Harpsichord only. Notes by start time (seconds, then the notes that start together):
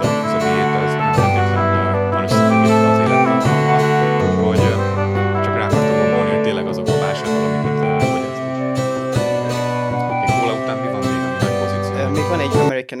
0.02 D3 A3 D4
0.40 A3 D4
1.13 G2 B3 D4
2.28 A2 A3 C4 E4
2.65 A3 C4 E4
3.06 C3
3.40 D3 A3 D4
3.79 A3 D4
4.20 F#2
4.55 G2 B3 D4
5.70 D3 A3 D4
6.86 D3 A3 F#4
7.24 A3 F#4
8.00 C3 C4 E4
8.75 C4 E4
9.12 B2 B3 D4 F#4
9.49 B3 D4 F#4
10.27 C3 C4 E4
11.02 C4 E4
11.40 G2 B3 G4
12.15 B3 G4
12.51 D3 A3 D4 F#4